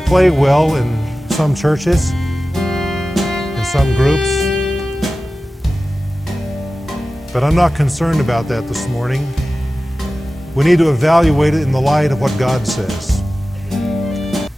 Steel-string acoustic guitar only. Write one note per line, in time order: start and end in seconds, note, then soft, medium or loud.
0.07 1.26 D3 medium
0.68 1.28 A2 medium
1.30 1.90 G2 medium
1.93 3.12 F2 loud
2.54 3.14 F3 medium
2.54 3.15 G3 medium
2.54 3.15 C4 loud
2.54 3.15 G4 loud
3.16 3.54 F3 medium
3.16 3.55 G3 medium
3.16 3.55 C4 medium
3.16 3.54 G4 loud
3.55 3.78 C4 soft
3.55 3.77 G4 medium
3.78 4.98 A2 medium
4.39 4.78 F3 medium
4.39 4.78 G3 medium
4.39 4.78 C4 medium
4.39 4.77 G4 medium
4.78 5.02 C4 soft
4.78 5.01 G4 medium
5.02 5.62 F2 medium
5.64 6.84 G2 medium
6.26 6.86 G3 soft
6.26 6.86 A#3 soft
6.26 6.87 D4 medium
6.26 6.87 G4 medium
6.88 7.48 G3 medium
6.88 7.48 A#3 medium
6.88 7.49 D4 medium
6.88 7.49 G4 medium
7.50 8.70 D3 medium
8.12 8.50 G3 soft
8.12 8.51 A#3 soft
8.12 8.51 D4 soft
8.12 8.50 G4 medium
8.51 8.75 D4 soft
8.51 8.74 G4 medium
8.75 9.13 G3 medium
8.75 9.13 A#3 soft
8.75 9.13 D4 medium
8.75 9.12 G4 medium
9.14 9.37 D4 soft
9.14 9.36 G4 medium
9.37 10.57 C3 medium
9.99 10.59 D#3 medium
9.99 10.59 G3 soft
9.99 10.60 C4 medium
9.99 10.60 G4 medium
10.61 10.99 D#3 medium
10.61 10.99 G3 medium
10.61 11.00 C4 medium
10.61 10.99 G4 medium
11.00 11.23 C4 soft
11.00 11.23 G4 soft
11.24 12.43 G2 medium
11.85 12.23 G3 medium
11.85 12.23 A#3 medium
11.85 12.24 D4 medium
11.85 12.23 G4 medium
12.24 12.47 D4 soft
12.24 12.46 G4 soft
12.47 13.07 G3 medium
12.47 13.07 A#3 medium
12.47 13.08 D4 medium
12.47 13.08 G4 medium
13.09 14.29 G2 medium
13.70 14.31 G3 medium
13.70 14.31 A#3 medium
13.70 14.31 D4 medium
13.70 14.32 G4 medium
14.33 14.47 G3 medium
14.33 14.47 A#3 medium
14.33 14.47 D4 medium
14.33 14.47 G4 medium